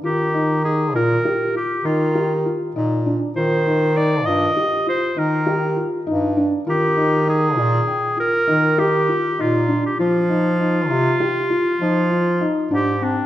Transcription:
<<
  \new Staff \with { instrumentName = "Clarinet" } { \time 11/8 \key ees \major \tempo 4 = 100 g'4 aes'8 bes'4 g'8 f'4 r4. | c''4 d''8 ees''4 c''8 bes'4 r4. | g'4 aes'4. bes'4 g'4 f'8. g'16 | f'1~ f'8 g'8 d'8 | }
  \new Staff \with { instrumentName = "Felt piano" } { \time 11/8 \key ees \major f'8 ees'8 ees'8 f'8 g'8 f'8 ees'8 g'8 f'8 ees'8 d'8 | f'8 ees'8 ees'8 f'8 g'8 f'8 ees'8 g'8 f'8 ees'8 d'8 | f'8 ees'8 ees'8 f'8 g''8 f'8 ees'8 g'8 f'8 ees'8 d'8 | f'8 ees'8 ees'8 f'8 g'8 f'8 ees'8 f'8 ees'8 d'8 c'8 | }
  \new Staff \with { instrumentName = "Bass clarinet" } { \clef bass \time 11/8 \key ees \major ees4. bes,8 r4 ees4. bes,4 | ees4. g,8 r4 ees4. g,4 | ees4. bes,8 r4 ees4. bes,4 | f4. c8 r4 f4. aes,4 | }
>>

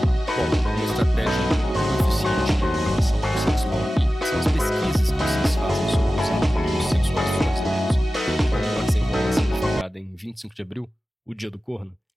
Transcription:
<<
  \new Staff \with { instrumentName = "String machine" } { \time 4/4 \key b \mixolydian \tempo 4 = 122 <fis' dis''>1~ | <fis' dis''>1 | <fis' dis''>1~ | <fis' dis''>1~ |
<fis' dis''>1 | }
  \new Staff \with { instrumentName = "Clean electric guitar" } { \time 4/4 \key b \mixolydian r8 <dis' a' b'>8 r16 <dis' a' b'>8. r8 <dis' a' b'>8 r8 <fis' a' bis'>8~ | <fis' a' bis'>16 r16 <fis' a' bis'>8 r16 <fis' a' bis'>8. r8 <fis' a' bis' gis''>8 fis''8 e''8 | r8 <dis' e' fis' b'>8 r16 <dis' e' fis' b'>8. r8 <dis' e' fis' b'>8 r8 <e' gis' a'>8~ | <e' gis' a'>16 r16 <e' gis' a'>8 r16 <e' gis' a'>8. r8 <e' gis' a' gis''>8 fis''8 e''8 |
r8 <dis' a' b'>8 r16 <dis' a' b'>8. r8 <dis' a' b'>8 r8 <fis' a' bis'>8 | }
  \new Staff \with { instrumentName = "Tine electric piano" } { \time 4/4 \key b \mixolydian r2 r8 <fis b cis' dis' a'>8. <fis a bis dis' gis'>8. | <fis a bis dis' gis'>8 <fis a bis dis' gis''>2 r16 <fis a bis dis' bis'>4~ <fis a bis dis' bis'>16 | r2 r8 <e fis b gis' dis''>8. <fis a cis' e' gis'>8. | <fis a cis' e' gis'>8 <fis a cis' e' gis''>2 <fis a cis' e' gis'>8 <fis a cis' e' gis''>4 |
r2 r8 <fis b cis' dis' a'>8. <fis a bis dis' gis'>8. | }
  \new Staff \with { instrumentName = "Picked electric bass" } { \clef bass \time 4/4 \key b \mixolydian b,,16 r8 dis,8 gis,8 b,,16 r16 b,,8. r8 gis,,16 bis,,16~ | bis,,16 gis,,8 bis,,8 dis,8 gis,,16 gis,,8 gis,,8. r16 gis,,16 r16 | cis,16 r8 e,8 gis,8 cis,16 r16 cis,8. r8 fis,,16 a,,16~ | a,,16 fis,,8 a,,8 dis,8 fis,,16 fis,,8 fis,,8. r16 fis,8 |
b,,16 r8 dis,8 gis,8 b,,16 r16 b,,8. r8 gis,,16 bis,,16 | }
  \new DrumStaff \with { instrumentName = "Drums" } \drummode { \time 4/4 bd8 <hho ss>8 <bd sn>8 hho16 ss16 bd8 hho8 <bd sn>8 hho8 | bd8 <hho ss>16 sn16 <bd sn>8 hho16 ss16 bd8 hho8 <bd sn>8 hho8 | bd8 <hho ss>8 <bd sn>8 hho16 ss16 bd8 hho8 <bd sn>8 hho8 | bd8 <hho ss>8 <bd sn>8 hho16 ss16 bd8 hho8 <bd sn>8 hho8 |
bd8 <hho ss>8 <bd sn>8 hho16 ss16 bd8 hho8 <bd sn>8 hho8 | }
>>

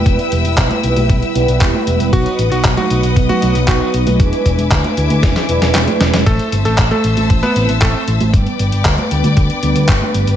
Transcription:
<<
  \new Staff \with { instrumentName = "String section" } { \time 4/4 \key b \phrygian \tempo 4 = 116 << { <e'' g'' e'''>1 | <dis'' fis'' dis'''>1 | <e'' gis'' d'''>1 | \key a \dorian <e'' a'' e'''>1 |
<d'' g'' d'''>1 | } \\ { b'1~ | b'1~ | b'1 | c''1 |
b'1 | } >> }
  \new Staff \with { instrumentName = "Electric grand piano" } { \time 4/4 \key b \phrygian r1 | fis'8 r16 fis'16 r16 fis'8. r16 fis'8 r16 fis'8 r8 | r1 | \key a \dorian <a a'>8 r16 <a a'>16 r16 <a a'>8. r16 <b b'>8 r16 <a a'>8 r8 |
r1 | }
  \new Staff \with { instrumentName = "Analog polysynth" } { \time 4/4 \key b \phrygian <g b e' b'>4. <g b e' b'>4 <g b e' b'>4. | r4. <fis b dis' b'>4 <fis b dis' b'>4. | <gis d' e' b'>4. <gis d' e' b'>4 <gis d' e' b'>4. | \key a \dorian r4. <c' e'>4 <a c' e' c''>4. |
<g b b'>4. <g b d' b'>4 <g b d' b'>4. | }
  \new Staff \with { instrumentName = "Picked electric bass" } { \clef bass \time 4/4 \key b \phrygian e,,16 r16 e,,16 e,,16 b,,16 r16 b,,16 b,,16 b,,16 r16 b,,16 b,,16 e,,16 r16 e,,16 e,,16 | b,,16 r16 a,,16 b,,16 b,,16 r16 b,,16 b,,16 b,,16 r16 b,,16 b,,16 b,,16 r16 b,,16 b,,16 | e,,16 r16 e,,16 e,,16 d,16 r16 d,16 d,16 e,,16 r16 e,,16 e,,16 e,,16 r16 e,,16 e,,16 | \key a \dorian a,,16 r16 g,,16 a,,16 a,,16 r16 a,,16 a,,16 a,,16 r16 a,,16 a,,16 a,,16 r16 a,,16 a,,16 |
g,,16 r16 g,,16 g,,16 d,16 r16 d,16 d,16 d,16 r16 d,16 d,16 g,,16 r16 g,,16 g,,16 | }
  \new DrumStaff \with { instrumentName = "Drums" } \drummode { \time 4/4 <hh bd>16 hh16 hh16 hh16 <hc hh bd>16 <cgho hh>16 hh16 <cgho hh>16 <hh bd>16 hh16 hh16 hh16 <hc hh bd>16 cgho16 hh16 hh16 | <hh bd>16 hh16 hh16 hh16 <hc hh bd>16 <cgho hh>16 hh16 hh16 <hh bd>16 <cgho hh>16 hh16 hh16 <hc hh bd>8 hh16 <cgho hh>16 | <hh bd>16 hh16 <hh bd>16 hh16 <hc hh bd>16 <cgho hh>16 hh16 <cgho hh>16 <hh bd sn>16 <hh sn>16 hh16 <hh sn>16 <hc hh sn>16 <cgho hh>16 <hh sn>16 <hh sn>16 | <hh bd>16 hh16 hh16 hh16 <hc hh bd>16 <cgho hh>16 hh16 <cgho hh>16 <hh bd>16 <cgho hh>16 hh16 hh16 <hc hh bd>8 hh16 <cgho hh>16 |
<hh bd>16 hh16 hh16 hh16 <hc hh bd>16 <cgho hh>16 hh16 <cgho hh>16 <hh bd>16 hh16 hh16 hh16 <hc hh bd>16 cgho16 hh16 hh16 | }
>>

